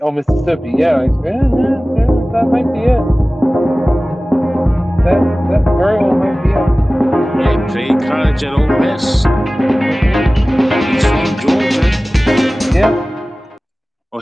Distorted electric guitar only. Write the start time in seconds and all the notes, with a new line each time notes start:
0.29 F3
0.41 D#3
0.86 C4
1.07 F3
1.41 A#3
1.53 C4
1.63 G#3
2.30 F4
2.65 C4
2.76 D#3
2.98 F3
3.54 F3
3.66 D#3
3.88 F3
3.99 D#3
4.44 C4
4.67 F3
5.00 A#3
5.11 C4
5.21 G#3
5.89 F4
6.23 C4
6.34 D#3
6.56 F3
7.13 F3
7.23 D#3
7.45 G#3
7.57 G3
8.02 D#4
8.25 G#3
8.58 D4
8.69 D#4
8.80 C4
9.47 G#4
9.81 D#4
9.92 G3
10.14 G#3
10.71 G#3
10.82 G3
11.04 G#3
11.16 G3
11.60 D#4
11.83 G#3
12.16 D4
12.27 D#4
12.38 C4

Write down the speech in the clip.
Oh, Mississippi. Yeah. yeah, yeah, yeah, that might be it. That that very well might be it. Yeah, he played college at Ole Miss. hmm He's from Georgia, Yeah. or